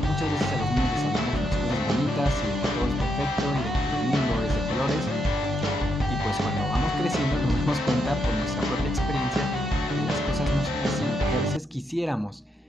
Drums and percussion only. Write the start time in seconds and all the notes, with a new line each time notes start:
0.03 kick, open hi-hat
0.40 snare, open hi-hat
0.76 kick, open hi-hat
1.14 snare, open hi-hat
1.33 kick
1.52 kick, open hi-hat
1.89 snare, open hi-hat
2.26 kick, open hi-hat
2.63 snare, open hi-hat
2.82 kick
3.00 kick, open hi-hat
3.37 snare, open hi-hat
3.75 kick, open hi-hat
4.12 snare, open hi-hat
4.31 kick
4.50 kick, open hi-hat
4.88 snare, open hi-hat
5.24 kick, open hi-hat
5.62 snare, open hi-hat
5.81 kick
6.00 kick, open hi-hat
6.38 snare, open hi-hat
6.75 kick, open hi-hat
7.13 snare, open hi-hat
7.31 kick
7.50 kick, open hi-hat
7.87 snare, open hi-hat
8.24 kick, open hi-hat
8.62 snare, open hi-hat
8.80 kick
8.98 kick, open hi-hat
9.35 snare, open hi-hat
9.71 kick, open hi-hat
10.09 snare, open hi-hat
10.28 kick
10.46 kick, open hi-hat
10.84 snare, open hi-hat
11.21 kick, open hi-hat